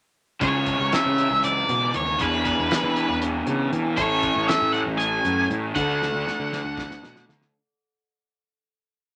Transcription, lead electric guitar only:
0.43 C#5
0.94 E5
1.44 D5
1.96 C#5
2.21 B4
3.97 C#5
4.48 E5
4.72 F#5
4.98 G#5
5.75 F#5

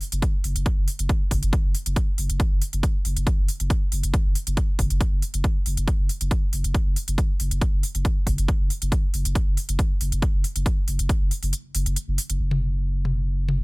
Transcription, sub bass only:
0.12 F#1
0.44 F#1
0.56 F#1
0.77 F#1
0.99 F#1
1.31 F#1
1.43 F#1
1.64 F#1
1.86 F#1
2.18 F#1
2.30 F#1
2.51 F#1
2.73 F#1
3.05 F#1
3.17 F#1
3.38 F#1
3.60 F#1
3.92 F#1
4.04 F#1
4.25 F#1
4.47 F#1
4.79 F#1
4.90 F#1
5.12 F#1
5.34 F#1
5.66 F#1
5.77 F#1
5.99 F#1
6.21 F#1
6.53 F#1
6.64 F#1
6.86 F#1
7.08 F#1
7.40 F#1
7.51 F#1
7.73 F#1
7.95 F#1
8.27 F#1
8.38 F#1
8.60 F#1
8.82 F#1
9.14 F#1
9.25 F#1
9.47 F#1
9.69 F#1
10.01 F#1
10.12 F#1
10.34 F#1
10.56 F#1
10.88 F#1
10.99 F#1
11.21 F#1
11.43 F#1
11.75 F#1
11.86 F#1
12.08 F#1
12.30 F#1
12.40 F#1

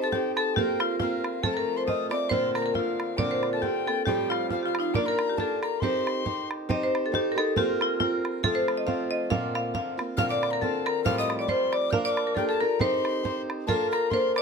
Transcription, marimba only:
0.04 A4
0.12 G4
0.37 A4
0.56 G4
0.80 F4
1.00 F4
1.44 A4
1.57 A#4
1.78 C5
1.88 D#5
2.11 D5
2.29 C5
2.56 A#4
2.62 A#4
2.75 F4
3.18 D5
3.31 C5
3.53 A4
3.62 G4
3.87 A4
4.06 G4
4.30 F4
4.50 F4
4.63 F4 G4
4.79 D#4 F4
4.95 D5
5.08 A#4
5.29 G4
5.40 A4
5.63 A#4
5.83 C5
6.71 D#5
6.83 C5
7.06 A4
7.15 G4
7.32 A#4
7.38 A4
7.57 G4
7.82 F4
8.00 F4
8.44 A4
8.55 C5
8.77 D#5
8.87 F5
9.11 D#5
9.30 F5
9.55 F5
9.75 F5
10.19 F5
10.31 D5
10.53 A#4
10.61 A4
10.86 A#4
11.06 F5
11.18 D#5
11.39 D5
11.49 C5
11.73 D5
11.93 F5
12.05 D5
12.27 A#4
12.35 G4 A4
12.49 A4
12.61 A#4
12.81 C5
13.69 A4
13.93 A#4
14.13 C5
14.38 D5

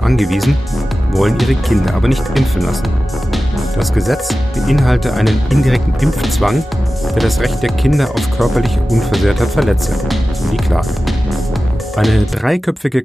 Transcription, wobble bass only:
Already playing: D#1
0.67 D#1
1.15 E1
1.40 D#1
1.64 C#2
1.77 D#1
2.26 D#1
2.61 D#1
3.09 D#1
3.23 D#1
3.47 D#1
3.82 D#1
4.54 D#1
5.03 E1
5.27 D#1
5.51 C#2
5.65 D#1
6.13 D#1
6.72 D#1
7.10 D#1
7.34 D#1
7.69 D#1
8.41 D#1
8.90 E1
9.14 D#1
9.38 C#2
9.52 D#1
10.00 D#1
10.35 D#1
10.83 D#1
10.97 D#1
11.21 D#1
11.56 D#1
12.28 D#1

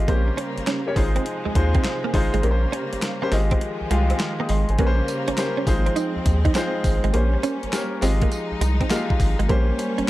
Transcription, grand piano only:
Already playing: F4
0.08 A#3 C4 G4 C5
0.15 C#4
0.87 A#3 C#4 G4 C#5
0.96 G#3 D#4 F4 C5
1.55 G#3 D#4 F4 C5
2.13 G#3 D#4 F4 C5
2.43 A#3 C#4 G4 A#4
2.51 C5
3.22 A#3 C#4 G4 C5
3.32 G#3 F4 G4 D#5
3.91 G#3 F4 G4 F5 G5
4.20 F5
4.41 G5 D#6
4.50 D#5 C6
4.70 C5 G#5
4.79 A#3 C#4 G4 B4
4.87 C5
5.38 A#3 C#4 G4 C5
5.67 G#3 D#4 F4 C5
6.55 G#3 D#4 F4 C5
7.13 A#3 C#4 G4 C5
7.72 A#3 C#4 G4 A#4
8.01 G#3 F4 G4 D#5
8.90 G#3 F4 G4 F5
9.49 A#3 C#4 G4 C5

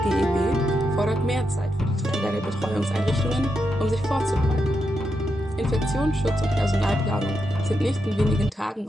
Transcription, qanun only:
Already playing: G4 A4
0.11 G4
0.22 F4
0.55 G4
0.60 A4
0.68 G4
2.05 C#5
2.14 D5
2.62 C#5
2.82 D5
2.96 E5
3.08 D5
3.19 C#5
3.31 D5
3.44 C#5
3.56 A#4
4.04 A4
4.20 G4
4.28 G4
4.36 G4
4.43 G4
4.51 G4
4.58 G4
4.66 G4
4.74 G4
4.81 G4
4.88 G4
4.96 G4
5.05 G4
5.12 G4
5.20 G4
5.27 G4
5.74 A5
5.82 G5
6.27 E5
6.43 F5
6.51 E5
6.57 F5
6.74 E5
6.83 F5
6.89 E5
7.21 D5
7.29 D5
7.35 D5
7.43 D5
7.50 D5
7.59 D5
7.66 D5
7.73 D5
7.80 D5
7.88 D5
7.96 D5
8.04 D5
8.11 D5
8.19 D5
8.27 D5
8.35 D5
8.42 D5

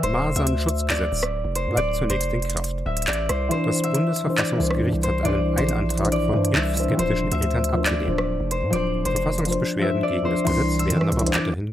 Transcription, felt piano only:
3.49 E3 D4
3.54 C5
4.25 E3 D4
4.30 C5
4.58 E3 D4
4.62 C5
5.23 E3 D4
5.28 C5
5.99 E3 D4
6.04 C5
6.31 E3 D4
6.36 C5
6.75 E3 D4
6.80 C5
6.97 F3 D4
7.01 C5
7.73 F3 D4
7.78 C5
8.05 F3 D4
8.10 C5
8.70 F3 D4
8.75 C5
9.46 F3 D4
9.51 C5
9.79 F3 D4
9.84 C5
10.23 F3 D4
10.27 C5
10.44 E3 D4
10.49 C5
11.20 E3 D4
11.25 C5

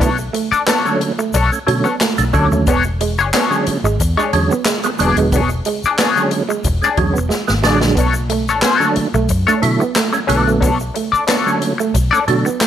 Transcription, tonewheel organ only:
0.68 A3 D4
0.85 D3 F#3 A3 C#4
1.52 A3 C#4
1.67 D3 F#3 A3 C#4
2.18 A3 D4
2.33 D3 F#3 A3 C#4
3.33 G#3 C#4
3.50 D3 F#3 G#3 C#4
4.17 G#3 D4
4.33 D3 F#3 G#3 C#4
4.84 G#3 B3
4.99 D3 F#3 G#3 B3
5.99 G#3 D4
6.16 D3 F#3 G#3 C#4
6.82 G#3 C#4
6.97 D3 F#3 G#3 C#4
7.48 G#3 B3
7.64 D3 F#3 G#3 D4
8.63 A3 C#4
8.80 D3 F#3 A3 D4
9.47 A3 D4
9.62 D3 F#3 A3 E4
10.13 A3 C#4
10.28 D3 F#3 A3 B3
11.28 A3 D4
11.46 D3 F#3 A3 C#4
12.12 A3 C#4
12.28 D3 F#3 A3 D4

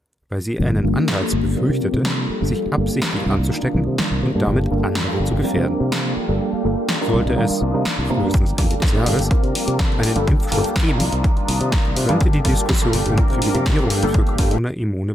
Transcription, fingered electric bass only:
0.60 G1
0.84 G1
1.32 G1
1.45 G1
1.57 muted fingered electric bass stroke
1.69 C3
1.93 C3
2.29 muted fingered electric bass stroke
2.42 G1
2.66 muted fingered electric bass stroke
2.78 G1
3.26 C2
3.38 C2
3.62 muted fingered electric bass stroke
3.74 C2
3.87 C3
3.99 muted fingered electric bass stroke
4.11 C2
4.23 C3
4.35 G2
4.47 G1
4.71 G1
5.20 G1
5.32 G1
5.44 muted fingered electric bass stroke
5.56 C3
5.80 C3
6.17 muted fingered electric bass stroke
6.29 G1
6.53 muted fingered electric bass stroke
6.65 G1
7.13 C2
7.26 C2
7.50 muted fingered electric bass stroke
7.62 C2
7.74 C3
7.86 muted fingered electric bass stroke
7.98 C2
8.10 C3
8.22 G2
8.34 G1
8.58 G1
9.07 G1
9.19 G1
9.43 C3
9.67 C3
10.03 muted fingered electric bass stroke
10.16 G1
10.40 muted fingered electric bass stroke
10.52 G1
11.00 C2
11.12 C2
11.37 muted fingered electric bass stroke
11.48 C2
11.61 C3
11.72 muted fingered electric bass stroke
11.85 C2
11.97 C3
12.09 G2
12.21 G1
12.45 G1
12.94 G1
13.06 G1
13.18 muted fingered electric bass stroke
13.30 C3
13.54 C3
13.91 muted fingered electric bass stroke
14.03 G1
14.27 muted fingered electric bass stroke
14.39 G1

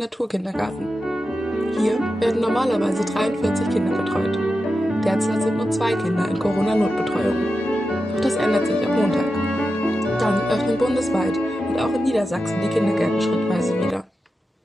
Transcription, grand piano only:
0.54 D2
0.79 A3
1.04 D4 F#4
1.28 E2
1.53 A3
1.77 C#4 A4
2.01 F#2
2.25 A3
2.48 D4 A4
2.71 D4 A4
2.95 F#3
3.19 D4 A4
3.42 G2
3.66 B3
3.90 D4 G4
4.15 G2
4.39 A#3
4.64 D4 E4
4.90 A2
5.15 A3
5.40 D4 E4
5.65 A2
5.91 A3
6.16 C#4 E4
6.42 D2
6.66 A3
6.91 D4 F#4
7.16 E2
7.41 A3
7.65 C#4 A4
7.90 F#2
8.14 A3
8.38 D4 A4
8.63 D4 A4
8.86 F#3
9.10 D4 A4
9.34 F#2
9.58 A3
9.82 C#4 F#4
10.06 B1
10.32 B3
10.57 D4 F#4
10.83 E2
11.09 C#4
11.35 E4 A4
11.60 E2
11.85 B3
12.11 E4 G#4
12.35 A2
12.61 E3
12.85 E4 A4
13.09 E4 A4
13.34 C#4
13.58 E4 A4
13.82 G#2

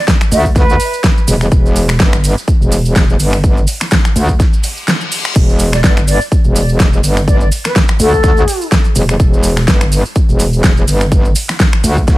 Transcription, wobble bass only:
0.32 D2
0.56 D2
1.28 E1
1.52 E1
2.00 G1
2.61 E1
2.96 E1
3.20 G1
4.16 D2
5.36 E1
5.84 G1
6.45 E1
6.80 E1
7.04 G1
8.00 D2
8.24 D2
8.96 E1
9.20 E1
9.68 G1
10.29 E1
10.64 E1
10.88 G1
11.84 D2
12.08 D2

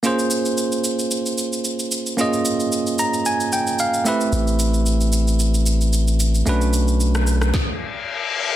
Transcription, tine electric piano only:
0.03 A#3 C#4 F4 G#4 C5
2.17 A#3 C#4 F4 G#4 D#5
2.99 A#5
3.26 G#5
3.53 G5
3.80 F5
4.05 A3 C4 E4 G4 B4 E5
6.46 A3 C#4 D4 F#4 B4

